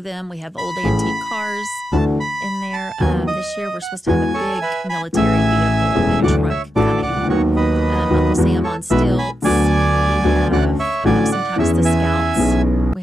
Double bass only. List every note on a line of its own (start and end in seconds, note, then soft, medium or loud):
0.84 1.07 A1 medium
1.92 2.15 D2 medium
3.00 3.23 D#2 medium
4.07 4.30 E2 medium
5.15 5.92 A1 medium
5.96 6.19 E1 medium
6.23 6.45 D2 medium
6.76 6.99 A1 medium
7.03 7.29 C#2 medium
7.30 8.06 D#2 medium
8.10 8.33 D#2 medium
8.37 8.59 E2 medium
8.91 9.13 B1 medium
9.44 10.20 D2 medium
10.24 10.47 D2 medium
10.51 10.74 D2 medium
11.04 11.27 A1 medium
11.58 12.35 E2 medium
12.38 12.93 B1 medium